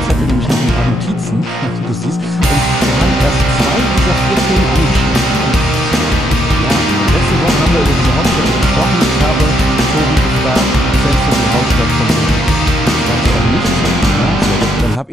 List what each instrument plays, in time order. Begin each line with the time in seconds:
0.09 fingered electric bass D#2, distorted electric guitar D#3 A#3, kick, open hi-hat
0.28 fingered electric bass A#2, distorted electric guitar D#3 A#3, kick
0.48 fingered electric bass D#3, distorted electric guitar D#3 A#3, snare, open hi-hat
0.66 fingered electric bass A#1, distorted electric guitar A#2 F3 A#3, kick
0.85 distorted electric guitar A#2 F3
1.04 distorted electric guitar A#2 F3
1.23 distorted electric guitar A#2 F3
1.43 distorted electric guitar A#2 F3 A#3
1.63 distorted electric guitar A#2 F3
1.83 distorted electric guitar A#2 F3
2.02 distorted electric guitar A#2 F3
2.22 distorted electric guitar A#2 F3
2.42 fingered electric bass C2, distorted electric guitar C3 G3 C4 D#4, kick, crash
2.61 distorted electric guitar C3 G3 C4 D#4, crash
2.80 fingered electric bass C2, distorted electric guitar C3 G3 C4 D#4, snare, crash
3.00 distorted electric guitar C3 G3 C4 D#4, kick, crash
3.19 fingered electric bass C2, distorted electric guitar C3 G3 C4 D#4, kick, crash
3.39 distorted electric guitar C3 G3 C4 D#4, kick, crash
3.58 fingered electric bass C2, distorted electric guitar C3 G3 C4 D#4, snare, crash
3.77 fingered electric bass C2, distorted electric guitar C3 G3 C4 D#4, crash
3.95 fingered electric bass C2, distorted electric guitar C3 G3 C4 D#4, kick, crash
4.15 distorted electric guitar C3 G3 C4 D#4, crash
4.35 fingered electric bass C2, distorted electric guitar C3 G3 C4 D#4, snare, crash
4.55 fingered electric bass C2, distorted electric guitar C3 G3 C4 D#4, kick, crash
4.75 fingered electric bass C2, distorted electric guitar C3 G3 C4 D#4, kick, crash
4.93 fingered electric bass C2, distorted electric guitar C3 G3 C4 D#4, kick, crash
4.97 overdriven electric guitar C3
5.13 fingered electric bass C2, distorted electric guitar C3 G3 C4 D#4, snare, crash
5.32 fingered electric bass D2, distorted electric guitar C3 G3 C4 D#4, crash
5.52 fingered electric bass D#2, distorted electric guitar D#3 G3 A#3 D#4 G4, kick, crash
5.71 distorted electric guitar D#3 G3 A#3 D#4 G4, crash
5.91 fingered electric bass D#2, distorted electric guitar D#3 G3 A#3 D#4 G4, snare, crash
6.10 distorted electric guitar D#3 G3 A#3 D#4 G4, kick, crash
6.31 fingered electric bass D#2, distorted electric guitar D#3 G3 A#3 D#4 G4, kick, crash
6.49 distorted electric guitar D#3 G3 A#3 D#4 G4, kick, crash
6.69 fingered electric bass D#2, distorted electric guitar D#3 G3 A#3 D#4 G4, snare, crash
6.89 fingered electric bass G2, distorted electric guitar D#3 G3 A#3 D#4 G4, crash
7.07 fingered electric bass F1, distorted electric guitar F2 C3 F3 G#3 C4 G#4, kick, crash
7.27 distorted electric guitar F2 C3 F3 G#3 C4 G#4, crash
7.46 fingered electric bass F1, distorted electric guitar F2 C3 F3 G#3 C4 G#4, snare, crash
7.66 fingered electric bass F1, distorted electric guitar F2 C3 F3 G#3 C4 G#4, kick, crash
7.84 fingered electric bass F1, distorted electric guitar F2 C3 F3 G#3 C4 G#4, kick, crash
8.03 fingered electric bass F1, distorted electric guitar F2 C3 F3 G#3 C4 G#4, kick, crash
8.07 overdriven electric guitar F2
8.22 fingered electric bass F1, distorted electric guitar F2 C3 F3 G#3 C4 G#4, snare, crash
8.41 fingered electric bass A#1, distorted electric guitar F2 C3 F3 G#3 C4 G#4, snare
8.62 fingered electric bass C2, distorted electric guitar C3 G3 C4 D#4 G4, kick, crash
8.81 distorted electric guitar C3 G3 C4 D#4 G4, crash
9.01 fingered electric bass C2, distorted electric guitar C3 G3 C4 D#4 G4, snare, crash
9.20 distorted electric guitar C3 G3 C4 D#4 G4, kick, crash
9.38 fingered electric bass C2, distorted electric guitar C3 G3 C4 D#4 G4, kick, crash
9.57 distorted electric guitar C3 G3 C4 D#4 G4, kick, crash
9.61 overdriven electric guitar C3
9.77 fingered electric bass C2, distorted electric guitar C3 G3 C4 D#4 G4, snare, crash
9.96 fingered electric bass C2, distorted electric guitar C3 G3 C4 D#4 G4, crash
10.15 fingered electric bass C2, distorted electric guitar C3 G3 C4 D#4 G4, kick, crash
10.33 distorted electric guitar C3 G3 C4 D#4 G4, crash
10.53 fingered electric bass C2, distorted electric guitar C3 G3 C4 D#4 G4, snare, crash
10.73 fingered electric bass C2, distorted electric guitar C3 G3 C4 D#4 G4, kick, crash
10.92 fingered electric bass C2, distorted electric guitar C3 G3 C4 D#4 G4, kick, crash
11.12 fingered electric bass C2, distorted electric guitar C3 G3 C4 D#4 G4, kick, crash
11.31 fingered electric bass C2, distorted electric guitar C3 G3 C4 D#4 G4, snare, crash
11.50 fingered electric bass D2, distorted electric guitar C3 G3 C4 D#4 G4, crash
11.70 fingered electric bass D#2, distorted electric guitar D#3 G3 A#3 D#4 G4, kick, crash
11.88 distorted electric guitar D#3 G3 A#3 D#4 G4, crash
12.07 fingered electric bass D#2, distorted electric guitar D#3 G3 A#3 D#4 G4, snare, crash
12.25 distorted electric guitar D#3 G3 A#3 D#4 G4, kick, crash
12.46 fingered electric bass D#2, distorted electric guitar D#3 G3 A#3 D#4 G4, kick, crash
12.65 distorted electric guitar D#3 G3 A#3 D#4 G4, kick, crash
12.84 fingered electric bass D#2, distorted electric guitar D#3 G3 A#3 D#4 G4, snare, crash
13.04 fingered electric bass D#2, distorted electric guitar D#3 G3 A#3 D#4 G4, crash
13.23 fingered electric bass F1, distorted electric guitar F2 C3 F3 G#3 C4 G#4, kick, snare
13.43 distorted electric guitar F2 C3 F3 G#3 C4 G#4
13.63 fingered electric bass F1, distorted electric guitar F2 C3 F3 G#3 C4 G#4, snare
13.82 fingered electric bass F1, distorted electric guitar F2 C3 F3 G#3 C4 G#4, snare
14.01 fingered electric bass G1, distorted electric guitar G2 D3 G3 B3 D4 G4, kick, snare
14.22 fingered electric bass G1, distorted electric guitar G2 D3 G3 B3 D4 G4
14.41 fingered electric bass G1, distorted electric guitar G2 D3 G3 B3 D4 G4, snare
14.60 fingered electric bass G1, distorted electric guitar G2 D3 G3 B3 D4 G4, snare
14.79 fingered electric bass G#1, distorted electric guitar G#2 D#3 G#3, kick, open hi-hat
14.90 snare